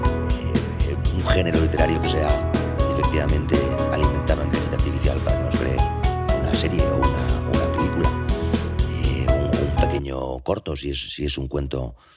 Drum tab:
HH |x-x-x-x-x-x-x-x-|x-x-x-x-x-x-x-x-|x-x-x-x-x-x-x-x-|x-x-x-x-x-x-x-x-|
SD |----o----o--o---|----o-------o---|----o----o--o---|----o----o--o---|
BD |o-o---o-o-o---o-|--o---o-o-o-----|o-o---o-o-o---o-|o-o---o-o-o-----|

HH |x-x-x-x-x-x-x-x-|
SD |----o-------o---|
BD |o-o---o-o-o---o-|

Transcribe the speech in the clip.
eh, un género literario que sea efectivamente alimentar una inteligencia artificial para que nos cree una serie o una, una película. o, un, pequeño corto, si es, si es un cuento